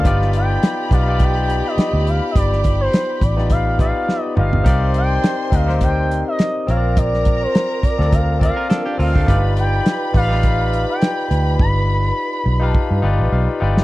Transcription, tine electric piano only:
0.04 B3 D#4 F4 G4 D5
0.91 B3 D#4 F4 G4 D5
1.07 B3 D#4 F4 G4 D5
3.36 B3 D#4 F4 G4 D5
3.79 B3 D#4 F4 G4 D5
4.35 B3 D#4 F4 G4 D#5
4.63 C4 D#4 G4 A#4 D5
5.50 C4 D#4 G4 A#4 D#5
5.66 C4 D#4 G4 A#4 C5
6.67 C4 F4 A#4 C#5
6.77 D5
7.98 C4 F4 A4 A#4 D5
8.39 C4 F4 A#4 D5
8.97 C4 F4 A4 A#4 F5
9.26 D#4 F4 G4 B4 D5
10.13 D#4 F4 G4 B4 D5
10.28 D#4 F4 G4 B4 D5
12.60 D#4 F4 G4 B4 F5
13.02 D#4 F4 G4 B4 D5
13.32 F5
13.60 D#4 F4 G4 B4 D5 G5

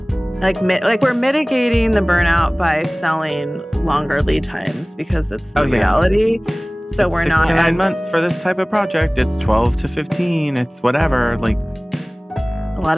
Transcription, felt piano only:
Already playing: G#3 A3 E4 G#4
0.11 F#3 G#3 D#4 B4
0.56 D#5
1.47 D#5
1.92 C#3 F#3 E4 D5
2.38 D5
2.84 C#5
3.29 B4
3.74 F#3 G#3 D#4 G#4
5.55 G#3 A3 E4
6.46 G#4
7.38 F#3 G#3 D#4 B4
7.83 D#5
8.74 D5
9.20 C#3 F#3 E4
10.10 D5
11.01 F#3 G#3 D#4 D#5
12.30 F#5
12.36 E5
12.83 F#3 G#3 C#4

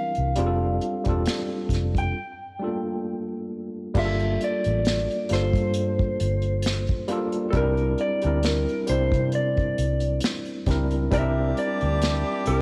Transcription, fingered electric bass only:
0.18 C2
0.38 F1
1.07 E1
1.70 F1
3.96 G1
4.66 A1
5.31 G1
5.54 G2
6.21 G1
7.54 C2
8.25 D2
8.89 C2
9.13 C3
9.79 C2
10.67 C#2
11.12 C2
11.82 D2
12.47 C2

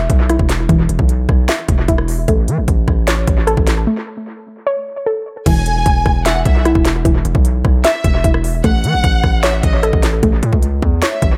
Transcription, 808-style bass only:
0.10 B1
0.39 E1
0.69 E1
0.89 E1
0.99 B1
1.29 B1
1.69 E1
1.88 E1
2.28 A1
2.48 E3
2.58 A1
2.68 A1
2.88 A1
3.27 A1
3.57 A1
5.46 E1
5.86 E1
6.06 E1
6.45 B1
6.75 E1
7.05 E1
7.25 E1
7.35 B1
7.65 B1
8.04 E1
8.24 E1
8.64 A1
8.84 E3
8.94 A1
9.04 A1
9.24 A1
9.63 A1
9.93 A1
10.23 A1
10.43 A2
10.53 C#2
10.82 E2
11.22 A1

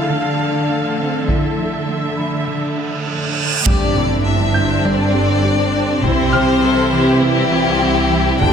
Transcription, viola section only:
Already playing: A4 F5
1.30 E5
3.67 G4
3.96 E4
4.25 D4
4.55 C4
5.44 D4
6.03 E4
6.32 G4
6.62 A4
6.92 G4
7.22 E4
7.52 F4
7.81 E4
8.40 D4

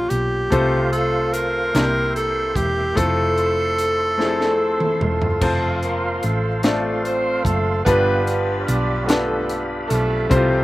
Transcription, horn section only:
4.21 A3 C4 E4 A4
5.02 A3 C4 F4 A4
5.84 A#3 A#4
6.24 A3 A4
6.63 A3 A4
7.05 C4 C5
7.44 A3 A4
7.84 B3 D4 F4 B4
8.24 B3 B4
8.65 D4 D5
9.05 A3 A4
9.88 A3 A4
9.92 F3 C4 F4

